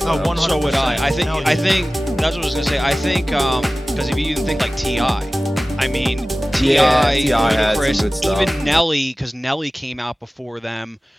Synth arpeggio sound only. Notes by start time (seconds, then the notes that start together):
0.01 G4
0.13 D4
0.25 G4
0.37 A#4
0.49 G4
0.62 G4
0.73 G4
0.86 D4
0.98 G4
1.10 A#4
1.22 G4
1.34 G4
1.46 G4
1.58 D4
1.70 G4
1.83 A#4
1.94 G4
2.07 G4
2.19 G4
2.31 D4
2.43 G4
2.55 A#4
2.67 G4
2.79 G4
2.91 G4
3.04 D4
3.15 G4
3.28 A#4
3.40 G4
3.52 G4
3.64 G4
3.76 D4
3.88 G4
4.00 A#4
4.12 G4
4.25 D4
4.36 G4
4.49 A#4
4.60 G4
4.73 G4
4.85 G4
4.97 D4
5.09 G4
5.21 A#4
5.33 G4
5.46 G4
5.57 G4
5.70 D4
5.81 G4
5.94 A#4
6.06 G4
6.18 G4
6.30 G4
6.42 D4
6.54 G4
6.66 A#4
6.78 G4
6.91 G4
7.02 G4
7.15 D4
7.27 G4
7.39 A#4
7.51 G4
7.63 G4
7.75 G4
7.88 D4
7.99 G4
8.12 A#4
8.24 G4
8.36 G4
8.48 G4
8.60 D4
8.72 G4